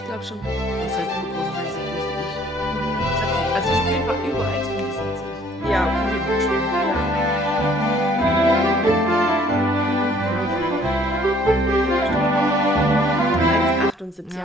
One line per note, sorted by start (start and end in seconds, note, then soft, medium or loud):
0.00 0.21 G2 soft
0.00 0.22 G4 soft
0.00 0.10 B4 soft
0.00 0.24 B4 soft
0.44 0.85 C2 soft
0.44 1.02 C2 soft
0.44 0.65 G4 soft
0.44 1.05 A4 soft
0.44 0.65 C5 soft
0.44 0.75 E5 soft
0.66 0.85 G4 soft
0.66 0.86 C5 soft
0.78 0.88 F5 soft
0.87 1.08 G4 soft
0.87 1.08 C5 soft
0.87 1.09 G5 medium
1.08 1.66 C2 soft
1.08 2.36 G4 soft
1.08 1.30 G4 soft
1.08 1.30 C5 soft
1.08 1.18 A5 medium
1.31 1.51 G4 soft
1.31 1.51 C5 soft
1.31 1.53 G5 soft
1.52 1.72 G4 soft
1.52 1.73 C5 soft
1.52 1.63 F5 soft
1.65 1.69 E5 soft
1.73 2.12 D2 soft
1.73 2.29 D2 soft
1.73 1.93 G4 soft
1.73 1.93 B4 soft
1.73 2.77 D5 soft
1.94 2.14 G4 soft
1.94 2.14 B4 soft
2.15 2.35 G4 soft
2.15 2.36 B4 soft
2.36 2.92 D2 medium
2.36 2.56 G4 soft
2.36 2.56 B4 soft
2.36 3.62 B4 medium
2.57 2.78 G4 soft
2.57 2.78 B4 soft
2.80 2.99 G4 soft
2.80 3.00 B4 soft
2.99 3.40 E1 medium
2.99 3.57 E2 medium
2.99 3.20 G4 soft
2.99 3.20 C5 soft
2.99 3.30 E5 medium
3.21 3.42 G4 soft
3.21 3.42 C5 soft
3.33 3.43 F5 medium
3.42 3.64 G4 soft
3.42 3.63 C5 soft
3.42 3.64 G5 medium
3.64 4.05 F1 medium
3.64 4.22 F2 medium
3.64 3.86 D4 soft
3.64 4.29 A4 medium
3.64 3.85 C5 soft
3.64 3.86 A5 medium
3.86 4.07 D4 soft
3.86 4.07 C5 soft
3.86 3.95 F5 medium
4.08 4.30 D4 soft
4.08 4.30 C5 soft
4.08 4.17 C5 medium
4.30 4.72 G1 soft
4.30 4.89 G2 soft
4.30 4.52 C4 soft
4.30 5.30 G4 soft
4.30 4.52 C5 soft
4.30 4.96 E5 medium
4.54 4.75 C4 soft
4.54 4.75 C5 soft
4.76 4.97 C4 soft
4.76 4.98 C5 soft
4.96 5.38 G1 soft
4.96 5.55 G2 soft
4.96 5.19 D4 soft
4.96 5.18 B4 soft
5.19 5.40 D4 soft
5.19 5.41 B4 soft
5.41 5.63 D4 soft
5.41 5.63 B4 soft
5.62 6.17 C2 medium
5.62 8.16 G3 soft
5.62 6.88 C4 soft
5.62 6.89 C4 soft
5.62 5.93 E4 medium
5.62 6.95 C5 soft
5.62 6.24 G5 soft
5.85 6.48 C5 soft
5.85 6.48 E5 soft
5.85 6.48 G5 soft
5.96 6.07 F4 soft
6.06 6.14 G4 medium
6.27 6.82 C2 soft
6.27 6.49 A4 medium
6.27 7.56 A5 soft
6.49 6.57 G4 medium
6.49 6.92 C5 soft
6.49 6.92 E5 soft
6.49 6.91 G5 soft
6.71 6.82 F4 medium
6.82 6.93 E4 soft
6.91 7.46 D2 medium
6.91 8.17 B3 soft
6.91 7.55 B3 soft
6.91 7.96 D4 medium
6.91 7.12 B4 soft
6.91 7.17 B4 soft
6.91 7.11 F5 soft
6.91 7.13 G5 soft
7.12 7.38 A4 soft
7.12 7.76 B4 soft
7.12 7.76 F5 soft
7.12 7.76 G5 soft
7.37 7.57 B4 soft
7.56 8.09 D2 medium
7.56 7.64 B3 medium
7.56 8.19 B4 medium
7.56 8.20 G5 soft
7.77 7.98 A3 soft
7.77 8.19 B4 soft
7.77 8.19 F5 soft
7.77 8.20 G5 soft
7.99 8.84 B3 medium
8.19 8.74 E2 medium
8.19 8.83 G3 medium
8.19 8.82 C4 medium
8.19 8.50 E4 medium
8.19 8.85 C5 soft
8.19 8.81 G5 medium
8.42 8.84 C5 soft
8.42 8.84 E5 soft
8.42 8.84 G5 soft
8.53 8.63 F4 medium
8.63 8.71 G4 medium
8.84 9.39 F2 medium
8.84 9.49 A3 medium
8.84 9.50 A3 soft
8.84 9.50 D4 soft
8.84 8.92 A4 medium
8.84 9.05 A4 soft
8.84 9.49 D5 medium
8.84 9.05 D5 soft
8.84 9.50 F5 medium
8.84 9.05 A5 soft
9.06 9.27 F4 medium
9.06 9.49 A4 soft
9.06 9.49 D5 soft
9.06 9.50 A5 soft
9.27 9.49 E4 medium
9.48 10.05 G2 soft
9.48 10.58 G3 soft
9.48 10.56 B3 soft
9.48 10.09 B3 soft
9.48 10.14 D4 medium
9.48 10.57 B4 soft
9.48 10.56 G5 soft
9.71 10.36 B4 soft
9.71 10.36 D5 soft
9.71 10.36 G5 soft
10.14 10.70 G2 soft
10.14 10.45 D4 soft
10.26 10.36 C4 soft
10.36 10.47 B3 soft
10.36 10.80 B4 soft
10.36 10.80 D5 soft
10.36 10.80 G5 soft
10.47 10.53 C4 soft
10.47 10.58 E4 soft
10.57 10.69 E4 soft
10.57 10.80 F4 soft
10.71 10.75 D4 soft
10.80 11.36 C2 medium
10.80 13.34 G3 soft
10.80 12.07 C4 soft
10.80 11.13 E4 medium
10.80 11.00 C5 soft
10.80 12.14 C5 soft
10.80 13.35 G5 soft
10.80 11.03 G5 soft
11.01 11.65 C5 soft
11.01 11.67 G5 soft
11.13 11.24 F4 medium
11.23 11.31 G4 medium
11.45 12.01 C2 medium
11.45 12.06 C4 medium
11.45 11.54 A4 medium
11.66 11.89 G4 medium
11.66 12.10 C5 soft
11.66 12.11 G5 soft
11.89 12.00 F4 medium
12.01 12.11 E4 medium
12.10 12.64 D2 medium
12.10 12.73 B3 medium
12.10 13.35 B3 medium
12.10 13.15 D4 medium
12.10 13.37 B4 medium
12.32 12.95 B4 soft
12.32 12.95 F5 soft
12.32 12.95 G5 soft
12.74 13.28 D2 medium
12.74 12.95 A3 medium
12.95 13.17 G3 medium
12.95 13.38 B4 soft
12.95 13.38 F5 soft
12.95 13.38 G5 soft
13.16 13.38 B3 medium
13.16 13.38 F4 medium
13.37 13.90 E2 medium
13.37 13.90 G3 medium
13.37 13.90 C4 medium
13.37 13.59 E4 medium
13.37 13.90 C5 soft
13.37 13.58 C5 soft
13.37 13.58 E5 soft
13.37 13.60 G5 soft
13.41 13.90 G5 medium
13.59 13.68 E4 medium
13.59 13.90 C5 soft
13.59 13.90 E5 soft
13.59 13.90 G5 soft
13.82 13.90 G4 medium